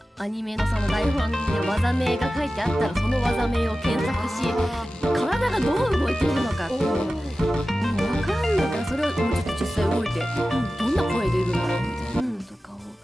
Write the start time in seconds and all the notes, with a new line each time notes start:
0.58 G1 A#4, high conga, high timbale, long guiro
0.76 C5
0.88 D4 G4 A#4 D5, high conga, high timbale, short guiro
1.02 D2, high conga, high timbale, short guiro
1.18 D#2 D#5, high timbale, long guiro
1.33 C5, high conga
1.47 G2 D#4 G4 A#4, high conga, high timbale, short guiro
1.62 A#4, high timbale, short guiro
1.77 F2 C5, high conga, high timbale, long guiro
2.06 C4 F4 A4, high conga, high timbale, short guiro
2.21 F2 A4, high conga, high timbale, short guiro
2.36 D2, high timbale, long guiro
2.51 high conga
2.65 F2 D4 F4 A4, high conga, high timbale, short guiro
2.81 high conga, high timbale, short guiro
2.95 G1 D5, high conga, high timbale, long guiro
3.12 D5
3.25 D4 G4 A#4 G5, high conga, high timbale, short guiro
3.39 G1, high timbale, short guiro
3.54 D#2 D#5, high timbale, long guiro
3.70 high conga
3.84 G2 D#4 G4 A#4 D5, high conga, high timbale, short guiro
3.98 C5, high conga, high timbale, short guiro
4.13 F2, high conga, high timbale, long guiro
4.43 C4 F4 A4, high conga, high timbale, short guiro
4.58 F2, high timbale, short guiro
4.73 D2, high timbale, long guiro
4.88 high conga
5.02 F2 D4 F4 A4, high conga, high timbale, low timbale, short guiro
5.17 high timbale, short guiro
5.32 G1 A#4, high conga, high timbale, long guiro
5.48 C5
5.62 D4 G4 A#4, high conga, high timbale, short guiro
5.77 A#1, high conga, high timbale, short guiro
5.92 D#2 D5, high timbale, long guiro
6.07 D#5, high conga
6.21 G2 D#4 G4 A#4 C5, high conga, high timbale, low timbale, short guiro
6.36 D5, high conga, high timbale, short guiro
6.51 F2, high conga, high timbale, long guiro
6.80 C4 F4 A4, high conga, high timbale, short guiro
6.95 F2, high timbale, short guiro
7.09 D2, high timbale, long guiro
7.25 high conga
7.39 A1 D4 F4 A4, high conga, high timbale, short guiro
7.54 high conga, high timbale, short guiro
7.68 G1 A#4, high conga, high timbale
7.84 C5
7.98 D4 G4 A#4 D5, high conga, high timbale, short guiro
8.13 G1, high conga, high timbale, short guiro
8.27 D#2 D#5, high timbale, long guiro
8.44 F5, high conga
8.57 G2 D#4 G4 A#4 G5, high conga, high timbale, low timbale, short guiro
8.72 F5, high timbale, short guiro
8.87 F2, high conga, high timbale, long guiro
9.03 D5
9.17 C4 F4 A4 C5, high conga, high timbale, short guiro
9.31 F2 C5, high conga, high timbale, short guiro
9.46 D2 D5, low timbale, long guiro
9.61 high conga, low timbale
9.76 F2 D4 F4 A4, high conga, short guiro
9.91 low timbale, short guiro
10.06 A#1 D5, high conga, long guiro
10.21 F5
10.36 D4 F4 A#4, high conga, short guiro
10.50 D5, high conga, short guiro
10.65 D2, long guiro
10.80 D5, high conga
10.95 F2 D4 F4 A#4, high conga, short guiro
11.10 C5, high conga, short guiro
11.25 A#1, high conga, long guiro
11.53 D4 F4 A#4 C5, high conga, short guiro
11.69 A#4, short guiro
11.84 D2, long guiro
12.00 high conga
12.14 F2 D4 F4 A#4, high conga, short guiro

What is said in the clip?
アニメのその台本で技名が書いてあったらその技名を検索しあ体がどう動いているのかっていうのがもう分かんないからそれをもうちょっと実際動いてーうん。どんな声出るんだろうみたいなのとかを